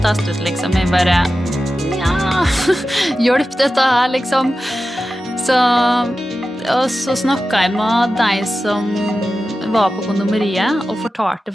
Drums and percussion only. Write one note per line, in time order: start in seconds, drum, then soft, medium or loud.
0.06 shaker soft
0.19 cross-stick loud
0.19 shaker soft
0.33 shaker soft
0.46 shaker medium
0.59 low woodblock medium
0.59 shaker soft
0.72 kick loud
0.72 shaker soft
0.86 shaker soft
0.99 shaker medium
1.12 kick medium
1.12 shaker soft
1.25 cross-stick medium
1.25 low woodblock medium
1.25 shaker soft
1.46 shaker soft
1.52 shaker medium
1.66 shaker soft
1.79 shaker soft
1.92 low woodblock medium
1.92 shaker soft
2.05 kick medium
2.05 shaker medium
2.19 shaker soft
2.31 cross-stick loud
2.31 shaker soft
2.45 kick loud
2.45 shaker soft
2.58 low woodblock medium
2.58 shaker medium
2.72 shaker soft
2.85 shaker soft
3.11 low woodblock medium
3.11 shaker medium
3.25 shaker soft
3.38 shaker soft
3.65 shaker medium
3.77 low woodblock medium
3.77 shaker soft
3.91 shaker soft
4.18 shaker medium
4.31 shaker soft
4.44 low woodblock medium
4.44 shaker soft
4.71 shaker medium
4.85 shaker soft
4.98 shaker soft
5.11 low woodblock medium
5.24 shaker medium
5.38 shaker soft
5.51 shaker soft
5.77 low woodblock medium
5.77 shaker medium
5.91 shaker soft
6.04 shaker soft
6.30 shaker medium
6.43 low woodblock medium
6.43 shaker soft
6.57 shaker soft
6.83 shaker medium
6.96 shaker soft
7.09 low woodblock medium
7.09 shaker soft
7.36 shaker medium
7.49 shaker soft
7.63 shaker soft
7.75 low woodblock medium
7.89 shaker medium
8.02 shaker soft
8.16 shaker soft
8.42 low woodblock medium
8.42 shaker medium
8.56 shaker soft
8.69 shaker soft
8.96 shaker medium
9.08 low woodblock medium
9.08 shaker soft
9.22 shaker soft
9.49 shaker medium
9.75 low woodblock medium
9.75 shaker soft
10.02 shaker medium
10.15 shaker soft
10.28 shaker soft
10.41 low woodblock medium
10.55 shaker medium
10.68 shaker soft
10.82 shaker soft